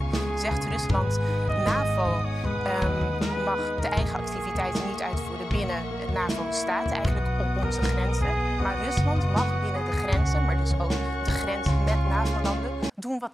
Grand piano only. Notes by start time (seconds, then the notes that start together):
Already playing: C#3 G#3 F4
0.13 G#3
0.51 C#3
0.90 G#3
1.28 D#4
1.67 G#3
2.05 D#4
2.44 G#3
2.82 D#4
3.21 G#3
3.58 D#4
3.97 A#3
4.36 A#3
4.75 A#3
5.14 A#3
5.52 A#3
5.91 A#3
6.28 A#3
6.67 A#3
7.06 B3
7.43 B3
7.83 B3
8.21 B3
8.60 B3
8.99 B3
9.36 B3
9.75 B3
10.12 C#4
10.51 C#4
10.90 C#4
11.29 C#4
11.68 C#4
12.06 C#4
12.44 C#4
12.82 C#4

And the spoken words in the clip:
zegt Rusland, NAVO ehm, mag de eigen activiteiten niet uitvoeren binnen NAVO-staten, eigenlijk op onze grenzen. Maar Rusland mag binnen de grenzen, maar dus ook de grens met NAVO-landen, doen wat